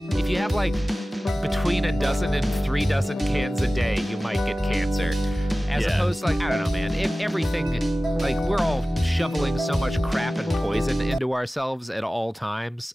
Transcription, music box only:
0.11 D4
0.34 F#4
1.27 G4
1.50 F#4
1.65 D4
1.88 F#4
2.81 G4
3.04 F#4
3.19 D4
3.42 F#4
4.35 G4
4.58 F#4
4.74 D4
4.96 F#4
5.88 G4
6.11 F#4
6.27 D4
6.50 E5
7.42 G4
7.65 E4
7.81 D4
8.04 E5
8.97 G4
9.20 E4
9.35 D4
9.58 E5
10.50 G4
10.74 E4
10.89 D4
11.12 E5

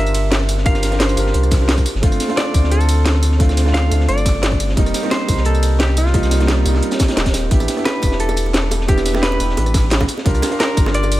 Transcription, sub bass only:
Already playing: G1
1.17 G1
1.34 C2
1.95 G1
2.03 G1
2.54 D2
3.91 D2
4.09 G1
4.77 F1
5.29 C2
6.66 C2
7.17 D#1
7.34 D#1
7.51 A1
8.03 E1
9.40 E1
9.57 A1
10.26 C2
10.77 G1

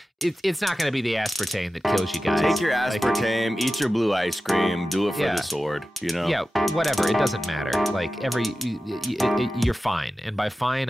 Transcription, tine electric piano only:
1.85 G#3 D#4 F4 G4
2.27 G#3 D#4 F4 G4
2.43 G#3 D#4 F4 G4
3.02 G#3 D#4 F4 G4
4.49 G#3 D#4 F4 G4
6.55 G#3 D#4 F4 G4
6.98 G#3 D#4 F4 G4
7.14 G#3 D#4 F4 G4
7.73 G#3 D#4 F4 G4
9.20 G#3 D#4 F4 G4

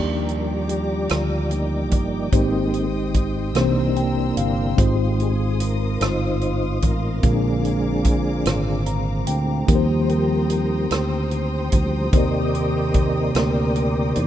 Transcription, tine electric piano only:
Already playing: D#3 A#3 D4 D#4 G4 D5
2.32 G#2 G#3 C4 D#4 G4 C5
3.55 C3 E3 A#3 C4 G4 C5
3.97 G5
4.37 F5
4.76 G#2 G#3 C4 D#4 F4 C5
7.22 A#2 G#3 A#3 D4 F4 A#4
8.87 A#5
9.27 G5
9.66 D#3 A#3 C4 D#4 G4 A#4
9.75 C5
12.12 D#3 A#3 C4 D#4 G4 C5

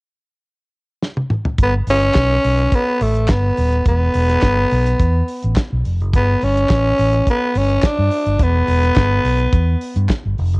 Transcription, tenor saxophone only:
1.63 B3
1.90 C#4
2.75 B3
3.03 A3
3.31 B3
3.88 B3
6.16 B3
6.44 C#4
7.30 B3
7.57 C#4
7.86 D4
8.43 B3

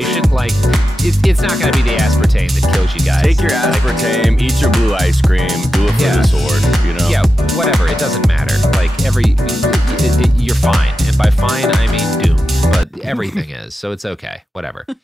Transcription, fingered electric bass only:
0.24 G1
0.38 G1
0.49 G1
0.63 B1
0.99 G1
1.99 D2
2.24 C2
2.38 C2
2.49 C2
2.63 E2
2.99 C2
3.38 G2
4.24 C2
4.38 C2
4.49 C2
4.63 E2
4.99 C2
5.88 A2
5.99 C3
6.13 C2
6.24 G1
6.38 G1
6.49 G1
6.63 B1
6.99 G1
7.38 D2
8.24 G1
8.38 G1
8.49 G1
8.63 B1
8.99 G1
9.99 D2
10.38 C2
10.49 C2
10.63 E2
10.99 C2
11.38 G2
12.24 C2
12.38 C2
12.49 C2
12.63 E2

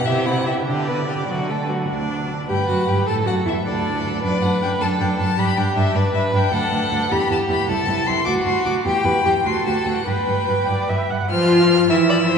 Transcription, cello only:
0.05 C3
0.66 D3
1.28 D3
1.90 D2
2.49 G2
2.68 F#2
2.88 G2
3.08 A2
3.26 F#2
3.46 E2
3.65 D2
4.23 F#2
4.42 F#2
4.61 F#2
4.81 F#2
5.00 F#2
5.20 F#2
5.38 G2
5.57 G2
5.76 G2
5.95 G2
6.14 G2
6.33 G2
6.52 D2
6.72 D2
6.91 D2
7.11 E2
7.30 E2
7.49 E2
7.69 C2
7.88 C2
8.07 C2
8.27 D2
8.46 D2
8.65 D2
8.85 E2
9.05 E2
9.26 E2
9.45 D2
9.66 D2
9.87 D2
10.06 G2
10.28 G2
10.48 G2
10.69 G2
10.90 G2
11.11 G2
11.31 F3
11.90 E3

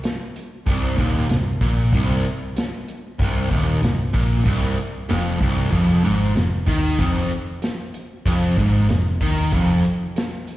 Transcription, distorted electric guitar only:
0.66 C2
0.98 D#2
1.29 C2
1.61 A#2
1.93 C2
3.19 C2
3.50 D#2
3.83 C2
4.13 A#2
4.45 C2
5.09 F2
5.41 C2
5.72 F2
6.04 G#2
6.36 F2
6.67 D#3
6.99 F2
8.26 F2
8.58 G#2
8.89 F2
9.21 D#3
9.53 F2

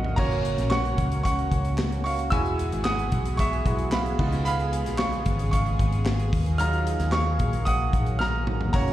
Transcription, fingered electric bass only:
Already playing: A#1
0.18 F#1
0.58 A#1
0.98 C#2
1.52 C#2
2.32 E1
2.72 G#1
3.12 B1
3.66 B1
4.19 C#2
4.86 A#1
5.26 G#1
5.80 G#1
6.33 D#2
7.00 D#2
7.40 A#1
7.93 A#1
8.74 F#1

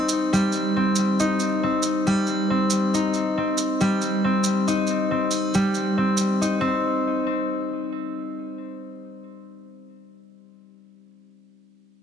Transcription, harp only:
Already playing: C4 D#4
0.33 G3
0.76 C4
1.20 D#4
1.63 C4
2.07 G3
2.50 C4
2.94 D#4
3.37 C4
3.81 G3
4.24 C4
4.68 D#4
5.11 C4
5.54 G3
5.98 C4
6.41 D#4
6.61 C4

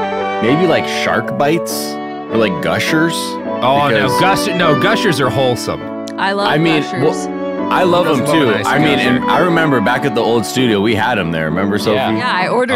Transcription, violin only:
Already playing: G5
0.48 F#5
1.70 F#4
2.29 A4
2.45 B4
2.58 C#5
2.87 B4
3.38 C#5
3.47 B4
3.56 A4
3.65 B4
3.74 A4
3.89 C#5
4.04 B4
4.33 D5
4.49 E5
4.62 D5
4.91 B4
5.07 G4
5.21 A4
6.41 F#4
7.30 C#5
7.59 B4
8.02 D5
8.16 C#5
8.32 B4
8.45 A4
8.61 G4
8.74 F#4
9.04 G4
9.20 B4
9.33 A4
9.49 F#4
9.64 E4
9.95 F#4
11.79 E4

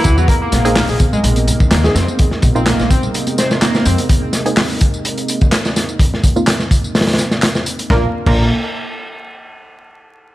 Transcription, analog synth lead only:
0.05 E3
0.18 F#3
0.29 A#3
0.42 A#3
0.76 A#3
0.89 G#4
1.13 G#3
1.72 A#3
1.84 G#4
1.95 C4
2.56 C4
2.67 A#3
2.79 A#3
2.90 C4
3.38 C4
3.62 A#3
3.86 C4
7.90 A#3
8.27 A#3

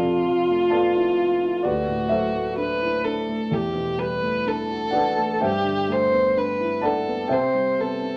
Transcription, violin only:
Already playing: F4
1.65 F#4
2.58 B4
3.04 A4
3.54 G4
3.99 B4
4.48 A4
5.45 G4
5.92 C5
6.38 B4
6.86 A4
7.33 C5
7.81 A4

